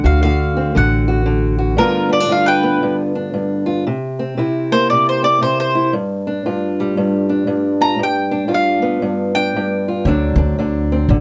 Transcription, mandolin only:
0.06 0.21 F5 medium
0.23 0.77 F5 medium
0.77 1.57 F#5 medium
1.78 2.12 A#4 medium
2.13 2.30 D5 medium
2.32 2.47 F5 medium
2.46 2.96 B4 medium
2.46 2.99 G5 medium
4.72 4.89 C5 loud
4.90 5.07 D5 medium
5.09 5.24 C5 medium
5.24 5.41 D5 medium
5.43 5.59 C5 medium
5.60 5.93 C5 medium
7.82 8.00 A#5 medium
8.03 8.52 G5 medium
8.54 9.34 F5 medium
9.35 10.04 G5 loud

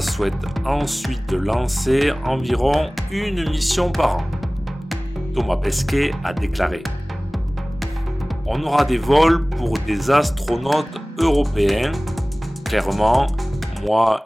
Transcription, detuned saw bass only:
0.00 0.51 F#1 loud
0.56 0.66 A1 loud
0.70 0.77 C#2 loud
1.29 2.20 F#1 medium
2.50 2.67 C#2 medium
2.74 2.83 C#2 medium
2.98 3.41 F#1 medium
3.46 4.38 F#1 loud
4.43 4.53 A1 loud
4.57 4.64 C#2 loud
5.16 6.07 F#1 medium
6.37 6.54 C#2 medium
6.61 6.71 C#2 medium
6.85 7.28 F#1 medium
7.34 8.25 F#1 loud
8.30 8.40 A1 loud
8.44 8.51 C#2 medium
9.03 9.94 F#1 medium
10.24 10.41 C#2 medium
10.48 10.58 C#2 medium
11.21 12.12 F#1 loud
12.18 12.27 A1 loud
12.32 12.38 C#2 loud
12.90 13.82 F#1 medium

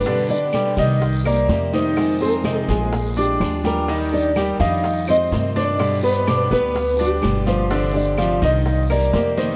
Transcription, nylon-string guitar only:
0.00 0.30 B4 medium
0.30 0.74 D5 medium
0.78 1.26 D#5 loud
1.26 1.74 D5 loud
1.74 2.18 C5 medium
2.22 2.66 A#4 medium
2.71 3.18 G#4 loud
3.19 3.66 G4 loud
3.66 4.14 A#4 loud
4.14 4.60 D5 medium
4.60 5.09 F5 loud
5.10 5.56 D#5 loud
5.57 6.03 D5 medium
6.03 6.36 C5 medium
6.36 6.48 B4 medium
6.52 7.01 B4 medium
7.01 7.49 G4 medium
7.48 7.95 C5 medium
7.96 8.40 D5 medium
8.44 8.91 D#5 loud
8.91 9.37 D5 loud
9.38 9.56 C5 medium

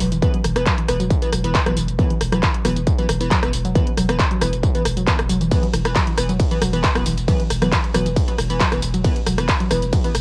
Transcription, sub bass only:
0.00 0.11 E1 loud
0.12 0.22 E1 medium
0.44 0.55 E1 loud
0.56 0.66 E1 medium
0.88 0.99 E1 loud
1.00 1.10 E1 medium
1.32 1.43 E1 loud
1.44 1.54 E1 medium
1.66 1.76 E1 medium
1.77 1.88 E1 loud
1.88 1.98 E1 medium
2.21 2.32 E1 loud
2.32 2.43 E1 medium
2.65 2.76 E1 loud
2.76 2.87 E1 medium
3.09 3.20 E1 loud
3.21 3.31 E1 medium
3.43 3.52 E1 medium
3.53 3.64 E1 loud
3.65 3.75 E1 medium
3.97 4.08 E1 loud
4.09 4.19 E1 medium
4.41 4.52 E1 loud
4.53 4.63 E1 medium
4.85 4.96 E1 loud
4.97 5.07 E1 medium
5.19 5.29 E1 medium
5.29 5.40 E1 loud
5.41 5.51 E1 medium
5.74 5.85 E1 loud
5.85 5.95 E1 medium
6.18 6.29 E1 loud
6.29 6.40 E1 medium
6.62 6.73 E1 loud
6.73 6.84 E1 medium
6.96 7.05 E1 medium
7.06 7.17 E1 loud
7.18 7.28 E1 medium
7.50 7.61 E1 loud
7.62 7.72 E1 medium
7.94 8.05 E1 loud
8.06 8.16 E1 medium
8.38 8.49 E1 loud
8.50 8.60 E1 medium
8.72 8.82 E1 medium
8.83 8.94 E1 loud
8.94 9.04 E1 medium
9.27 9.38 E1 loud
9.38 9.48 E1 medium
9.71 9.82 E1 loud
9.82 9.93 E1 medium
10.15 10.21 E1 loud

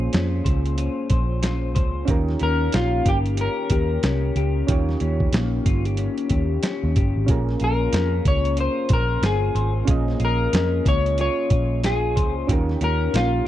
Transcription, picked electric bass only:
0.14 0.40 F2 medium
0.45 0.87 C#2 medium
1.10 1.76 A#1 medium
1.76 2.02 C#2 medium
2.08 2.34 D#2 medium
2.41 2.67 D#2 medium
2.74 3.00 A#1 medium
3.05 3.47 G1 medium
3.71 3.97 D#2 loud
4.03 4.30 C2 medium
4.36 4.62 C#2 medium
4.69 4.95 D#2 medium
5.01 5.27 D#2 medium
5.33 5.59 A#1 medium
5.65 6.07 G1 medium
6.31 6.57 D#2 medium
6.84 6.94 D#2 medium
6.96 7.12 G1 medium
7.16 7.26 G#1 medium
7.28 7.55 A#1 medium
7.61 7.87 A#1 medium
7.93 8.19 F2 medium
8.25 8.67 C#2 medium
8.90 9.17 A#1 medium
9.22 9.49 G1 medium
9.55 9.82 G#1 medium
9.88 10.14 A#1 medium
10.20 10.47 A#1 medium
10.53 10.80 F2 medium
10.86 11.28 C#2 medium
11.51 12.17 A#1 medium
12.17 12.43 C#2 medium
12.49 12.75 D#2 loud
12.81 13.07 D#2 medium
13.14 13.40 A#1 medium

